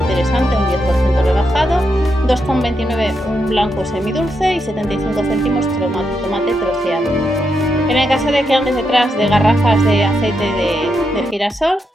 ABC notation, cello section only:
X:1
M:3/4
L:1/16
Q:1/4=81
K:Gm
V:1 name="Cello section"
C,,4 C,,4 C,,4 | D,,4 D,,4 D,,4 | D6 G2 F4 | E6 D2 C4 |
D6 F2 E F E C |]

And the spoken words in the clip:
interesante, un 10% rebajado, 2,29 un blanco semidulce y 75 céntimos tomate troceado. En el caso de que andes detrás de garrafas de aceite de, de girasol,